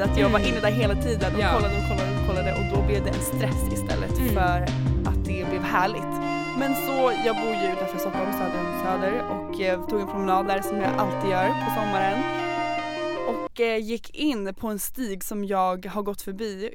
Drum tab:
HH |xxxxxxxxxxxxxx|xxxxxxxxxxxxxx|--------------|--------------|
SD |--o---o---o---|--o---o---oo--|--------------|--------------|
BD |o---o--oo--o--|o---o--oo--oo-|--------------|--------------|

HH |--------------|
SD |--------------|
BD |--------------|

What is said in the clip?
Att jag var Mm. inne där hela tiden och Ja. kollade och kollade och kollade och då blev det en stress istället Mm. för att det blev härligt. Men så, jag bor ju utanför Stockholm, söder om Söder och eh, tog en promenad där som jag alltid gör på sommaren. Och eh, gick in på en stig som jag har gått förbi.